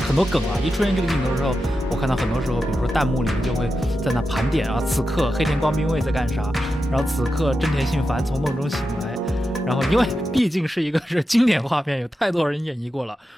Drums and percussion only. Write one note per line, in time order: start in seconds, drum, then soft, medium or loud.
0.00 kick medium
0.00 clap medium
0.00 low conga medium
0.00 shaker medium
0.16 high conga medium
0.16 shaker medium
0.27 high conga medium
0.27 shaker medium
0.43 shaker medium
0.55 kick loud
0.55 shaker medium
0.71 shaker medium
0.82 cross-stick medium
0.82 shaker medium
0.98 shaker soft
1.09 kick loud
1.09 clap medium
1.09 high conga medium
1.09 shaker medium
1.25 high conga medium
1.25 shaker medium
1.36 low conga medium
1.36 shaker medium
1.52 shaker medium
1.64 kick loud
1.64 low conga medium
1.64 shaker medium
1.80 shaker medium
1.91 high conga medium
1.91 shaker medium
2.07 shaker medium
2.18 kick medium
2.18 clap medium
2.18 low conga medium
2.18 shaker medium
2.34 high conga medium
2.34 shaker medium
2.46 high conga medium
2.46 shaker medium
2.61 cross-stick medium
2.61 shaker medium
2.73 kick loud
2.73 shaker medium
2.89 cross-stick medium
2.89 shaker medium
3.00 shaker loud
3.16 shaker soft
3.28 kick loud
3.28 clap medium
3.28 high conga medium
3.28 shaker medium
3.43 snare medium
3.43 high conga medium
3.43 shaker medium
3.55 low conga medium
3.55 shaker medium
3.71 shaker medium
3.82 kick loud
3.82 low conga medium
3.82 shaker medium
3.99 shaker medium
4.10 cross-stick loud
4.10 high conga medium
4.10 shaker medium
4.26 shaker medium
4.37 kick medium
4.37 clap medium
4.37 low conga medium
4.37 shaker medium
4.53 high conga medium
4.53 shaker medium
4.64 high conga medium
4.64 shaker medium
4.80 shaker medium
4.92 kick loud
4.92 shaker medium
5.07 shaker medium
5.19 cross-stick medium
5.19 shaker loud
5.35 shaker soft
5.46 kick loud
5.46 clap medium
5.46 high conga medium
5.46 shaker medium
5.62 high conga medium
5.62 shaker medium
5.73 low conga medium
5.73 shaker medium
5.89 shaker medium
6.00 kick loud
6.00 low conga medium
6.00 shaker medium
6.17 shaker medium
6.28 high conga medium
6.28 shaker medium
6.44 shaker medium
6.55 kick medium
6.55 clap medium
6.55 low conga medium
6.55 shaker medium
6.71 high conga medium
6.71 shaker medium
6.82 high conga medium
6.82 shaker medium
6.98 cross-stick medium
6.98 shaker medium
7.10 shaker medium
7.26 cross-stick medium
7.26 shaker medium
7.37 shaker medium
7.53 shaker soft
7.64 clap medium
7.64 high conga medium
7.64 shaker medium
7.80 snare medium
7.80 high conga medium
7.80 shaker medium
7.91 low conga medium
7.91 shaker medium
8.07 shaker medium
8.19 kick loud
8.19 low conga medium
8.19 shaker medium
8.35 shaker medium
8.46 cross-stick loud
8.46 high conga medium
8.46 shaker medium
8.62 shaker medium
8.73 kick medium
8.73 clap medium
8.73 low conga medium
8.73 shaker medium
8.89 high conga medium
8.89 shaker medium
9.01 high conga soft
9.01 shaker medium
9.16 shaker medium
9.28 kick loud
9.28 shaker medium
9.44 shaker medium
9.55 cross-stick medium
9.55 shaker loud
9.71 shaker soft
9.82 kick loud
9.82 clap medium
9.82 high conga medium
9.82 shaker medium
9.98 high conga medium
9.98 shaker medium
10.10 low conga medium
10.10 shaker medium
10.25 shaker medium